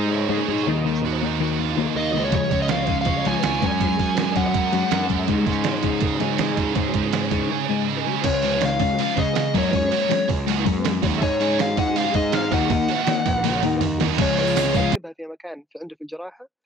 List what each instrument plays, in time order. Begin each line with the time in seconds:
Already playing: picked electric bass G#2, overdriven electric guitar G#3 D#4, clean electric guitar G#4
0.11 clean electric guitar G#3 D#4, overdriven electric guitar C#5
0.29 picked electric bass G#2, clean electric guitar G#3 D#4 G#4, overdriven electric guitar G#4
0.48 picked electric bass G#2, clean electric guitar G#3 D#4, overdriven electric guitar C#5
0.67 picked electric bass D#2, clean electric guitar D#3 A#3 D#4, overdriven electric guitar D#3
0.85 clean electric guitar D#3 A#3 D#4, overdriven electric guitar D#3
1.03 picked electric bass D#2, clean electric guitar D#3 A#3, overdriven electric guitar F#4
1.23 clean electric guitar D#3 A#3, overdriven electric guitar D#4
1.40 clean electric guitar D#3 A#3 D#4, overdriven electric guitar F#4
1.59 clean electric guitar D#3 A#3, overdriven electric guitar F5
1.77 picked electric bass D#2, clean electric guitar D#3 A#3 D#4, overdriven electric guitar A#4
1.95 picked electric bass D#2, clean electric guitar D#3 A#3, lead electric guitar D#5, overdriven electric guitar F5
2.14 picked electric bass C#2, clean electric guitar D#3 A#3, overdriven electric guitar F#4
2.25 lead electric guitar C#5
2.31 picked electric bass C#2, clean electric guitar C#3 F3 G#3, overdriven electric guitar C#3, kick, closed hi-hat
2.35 lead electric guitar C#5
2.51 picked electric bass C#2, clean electric guitar C#3 F3, overdriven electric guitar C#4, kick, closed hi-hat
2.62 lead electric guitar D#5
2.68 clean electric guitar C#3 F3, overdriven electric guitar G#3, lead electric guitar F5, snare, closed hi-hat
2.87 clean electric guitar C#3 F3 G#3, overdriven electric guitar C#4, kick, closed hi-hat
3.01 lead electric guitar F5, closed hi-hat
3.06 clean electric guitar C#3 F3, overdriven electric guitar C#5, kick
3.25 picked electric bass C#2, clean electric guitar C#3 F3 G#3, overdriven electric guitar F4, lead electric guitar G#5, snare, closed hi-hat
3.43 picked electric bass C#2, clean electric guitar C#3 F3, overdriven electric guitar C#5, snare, closed hi-hat
3.62 picked electric bass F#2, clean electric guitar F#3 G#3 C#4, overdriven electric guitar F#3, kick, closed hi-hat
3.66 lead electric guitar G#5
3.81 clean electric guitar F#3 G#3 C#4, overdriven electric guitar F#3, kick, closed hi-hat
3.99 picked electric bass F#2, clean electric guitar F#3 G#3, overdriven electric guitar C#4, kick, closed hi-hat
4.17 clean electric guitar F#3 G#3, overdriven electric guitar G#3, snare, closed hi-hat
4.36 clean electric guitar F#3 G#3 C#4, overdriven electric guitar C#4, lead electric guitar F#5, kick, closed hi-hat
4.54 clean electric guitar F#3 G#3, overdriven electric guitar A#4, kick, closed hi-hat
4.72 picked electric bass F#2, clean electric guitar F#3 G#3 C#4, overdriven electric guitar F#4, closed hi-hat
4.91 picked electric bass F#2, clean electric guitar F#3 G#3, overdriven electric guitar A#4, snare, closed hi-hat
5.10 clean electric guitar F#3 G#3, overdriven electric guitar C#4, kick, closed hi-hat
5.27 clean electric guitar G#2 C#3 G#3, picked electric bass G#2, overdriven electric guitar G#2, kick, closed hi-hat
5.46 clean electric guitar G#2 C#3, picked electric bass G#2, overdriven electric guitar C#4, kick, closed hi-hat
5.64 clean electric guitar G#2 C#3, overdriven electric guitar G#3, snare, closed hi-hat
5.82 clean electric guitar G#2 C#3 G#3, overdriven electric guitar C#4, kick, closed hi-hat
6.01 clean electric guitar G#2 C#3, overdriven electric guitar G#4, kick, closed hi-hat
6.20 clean electric guitar G#2 C#3 G#3, picked electric bass G#2, overdriven electric guitar D#4, snare, closed hi-hat
6.38 clean electric guitar G#2 C#3, picked electric bass G#2, overdriven electric guitar G#4, snare, closed hi-hat
6.57 clean electric guitar G#2 C#3, overdriven electric guitar C#4, kick, closed hi-hat
6.75 picked electric bass G#2, clean electric guitar G#2 C#3 G#3, overdriven electric guitar G#2, kick, closed hi-hat
6.94 picked electric bass G#2, clean electric guitar G#2 C#3, overdriven electric guitar C#4, kick, closed hi-hat
7.13 clean electric guitar G#2 C#3, overdriven electric guitar G#3, snare, closed hi-hat
7.31 clean electric guitar G#2 C#3 G#3, overdriven electric guitar C#4, kick, closed hi-hat
7.50 clean electric guitar G#2 C#3, overdriven electric guitar G#4
7.69 clean electric guitar G#2 C#3 G#3, overdriven electric guitar D#4
7.87 clean electric guitar G#2 C#3, overdriven electric guitar G#4
8.07 clean electric guitar G#2 C#3, overdriven electric guitar C#4
8.24 picked electric bass C#2, clean electric guitar C#3 G#3 C#4, lead electric guitar C#5, muted overdriven electric guitar stroke, kick, open hi-hat, crash
8.43 clean electric guitar C#3 G#3, overdriven electric guitar F3 G#3 C#4 F4, open hi-hat
8.61 clean electric guitar C#3 G#3, muted overdriven electric guitar stroke, snare, open hi-hat
8.65 lead electric guitar F5
8.80 picked electric bass C#2, clean electric guitar C#3 G#3 C#4, muted overdriven electric guitar stroke, kick, open hi-hat
8.99 clean electric guitar C#3 G#3, overdriven electric guitar F3 G#3 C#4 F4, lead electric guitar F5, open hi-hat
9.17 clean electric guitar C#3 G#3 C#4, picked electric bass C#3, lead electric guitar D#5, muted overdriven electric guitar stroke, kick, open hi-hat
9.35 clean electric guitar C#3 G#3, muted overdriven electric guitar stroke, snare, open hi-hat
9.54 picked electric bass F#2, clean electric guitar F#3 G#3 C#4, overdriven electric guitar F#3 A#3 C#4 F#4, kick, open hi-hat
9.58 lead electric guitar C#5
9.72 picked electric bass F#2, clean electric guitar F#3 G#3 C#4, muted overdriven electric guitar stroke, kick, open hi-hat
9.77 lead electric guitar C#5
9.91 clean electric guitar F#3 G#3, overdriven electric guitar F#3 A#3 C#4 F#4, open hi-hat
10.09 clean electric guitar F#3 G#3 C#4, muted overdriven electric guitar stroke, snare, open hi-hat
10.28 picked electric bass C#2, clean electric guitar F#3 G#3, muted overdriven electric guitar stroke, kick, open hi-hat
10.47 overdriven electric guitar F#3 A#3 C#4 F#4, clean electric guitar F#3 G#3, open hi-hat
10.65 picked electric bass F#2, clean electric guitar F#3 G#3 C#4, muted overdriven electric guitar stroke, kick, open hi-hat
10.84 clean electric guitar F#3 G#3, muted overdriven electric guitar stroke, snare, open hi-hat
11.02 picked electric bass D#2, clean electric guitar F#3 G#3, overdriven electric guitar F#3 A#3 C#4 F#4, kick, open hi-hat
11.21 picked electric bass G#2, clean electric guitar G#3 D#4 G#4, lead electric guitar C#5, muted overdriven electric guitar stroke, kick, open hi-hat
11.40 clean electric guitar G#3 D#4, overdriven electric guitar G#3 C#4 D#4 G#4, open hi-hat
11.59 clean electric guitar G#3 D#4, lead electric guitar F5, muted overdriven electric guitar stroke, snare, open hi-hat
11.77 picked electric bass G#2, clean electric guitar G#3 D#4 G#4, lead electric guitar F#5, muted overdriven electric guitar stroke, kick, open hi-hat
11.96 overdriven electric guitar G#3 C#4 D#4 G#4, clean electric guitar G#3 D#4, lead electric guitar F5, open hi-hat
12.14 picked electric bass G#2, clean electric guitar G#3 D#4 G#4, lead electric guitar D#5, muted overdriven electric guitar stroke, kick, open hi-hat
12.32 clean electric guitar G#3 D#4, lead electric guitar F5, muted overdriven electric guitar stroke, snare, open hi-hat
12.51 picked electric bass D#2, clean electric guitar D#3 A#3 D#4, overdriven electric guitar D#3 A#3 D#4 F#4, lead electric guitar F#5, kick, open hi-hat
12.70 picked electric bass D#2, clean electric guitar D#3 A#3 D#4, muted overdriven electric guitar stroke, kick, open hi-hat
12.89 clean electric guitar D#3, overdriven electric guitar D#3 A#3 D#4 F#4, open hi-hat
13.07 clean electric guitar D#3 A#3 D#4, muted overdriven electric guitar stroke, snare, open hi-hat
13.26 picked electric bass A#1, muted overdriven electric guitar stroke, kick, open hi-hat
13.44 overdriven electric guitar D#3 A#3 D#4 F#4, clean electric guitar D#3 A#3, open hi-hat, high tom
13.63 picked electric bass D#2, clean electric guitar D#3 A#3 D#4, muted overdriven electric guitar stroke, open hi-hat, mid tom
13.81 clean electric guitar D#3 A#3, muted overdriven electric guitar stroke, mid tom, open hi-hat
14.00 picked electric bass D#2, clean electric guitar D#3 A#3, overdriven electric guitar D#3 A#3 D#4 F#4, snare, open hi-hat
14.18 picked electric bass C#2, clean electric guitar C#3 F3 G#3 C#4 F4, overdriven electric guitar C#3 F3 G#3 C#4 F4, kick, open hi-hat, crash
14.22 clean electric guitar C#5, lead electric guitar C#5
14.36 overdriven electric guitar G#3 C#4 F4, clean electric guitar G#3 C#4 F4 C#5, lead electric guitar C#5, open hi-hat
14.47 tambourine
14.54 overdriven electric guitar F3 G#3 C#4, clean electric guitar G#3 C#4 F4 C#5, snare, open hi-hat, tambourine
14.58 overdriven electric guitar F4
14.73 picked electric bass C#2, clean electric guitar C#3 F3 G#3 C#4 F4 C#5, overdriven electric guitar C#3 F3 G#3 C#4 F4, lead electric guitar F5, kick, open hi-hat, tambourine
14.92 overdriven electric guitar F3, clean electric guitar G#3, open hi-hat